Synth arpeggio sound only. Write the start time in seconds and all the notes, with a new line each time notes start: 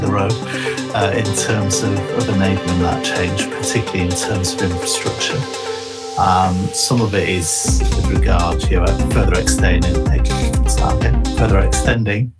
0.06 C4
0.18 C4
0.30 A4
0.42 C4
0.54 C4
0.66 A4
0.78 C4
0.90 C4
1.01 A4
1.14 C4
1.25 C4
1.37 A4
1.49 C4
1.61 C4
1.73 A4
1.85 C4
1.96 C4
2.09 A4
2.20 C4
2.33 C4
2.44 A4
2.56 C4
2.68 C4
2.80 A4
2.92 C4
3.04 C4
3.16 A4
3.28 C4
3.39 C4
3.52 A4
3.63 C4
3.75 C4
3.87 A4
3.99 C4
4.11 C4
4.23 A4
4.35 C4
4.47 C4
4.58 A4
4.71 C4
4.82 C4
4.94 A4
5.06 C4
5.18 C4
5.30 A4
5.42 C4
5.54 C4
5.66 A4
7.68 C4
7.80 G4
7.92 A#3
8.04 C4
8.15 G4
8.28 A#3
8.39 C4
8.52 G4
8.63 A#3
8.75 C4
8.87 G4
8.99 A#3
9.11 C4
9.23 G4
9.35 A#3
9.47 C4
9.58 G4
9.71 A#3
9.82 C4
9.94 G4
10.06 A#3
10.18 C4
10.30 G4
10.42 A#3
10.54 C4
10.66 G4
10.77 A#3
10.90 C4
11.01 G4
11.13 A#3
11.25 C4
11.37 G4
11.49 A#3
11.61 C4
11.73 G4
11.85 A#3